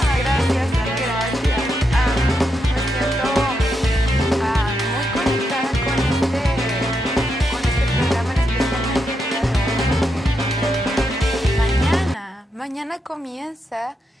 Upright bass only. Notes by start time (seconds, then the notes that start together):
0.02 A#1
0.38 F2
0.74 A#1
1.82 A#2
1.92 A1
2.29 E2
2.64 A1
3.24 muted upright bass stroke
3.35 A1
3.83 A1
4.19 E2
4.55 A1
5.15 muted upright bass stroke
5.26 A1
5.73 A#1
6.10 F2
6.45 A#1
7.05 muted upright bass stroke
7.16 A#1
7.64 A#1
8.00 F2
8.36 A#1
9.43 A#2
9.55 A1
9.91 E2
10.26 A1
10.86 muted upright bass stroke
10.97 A1
11.45 A1
11.81 E2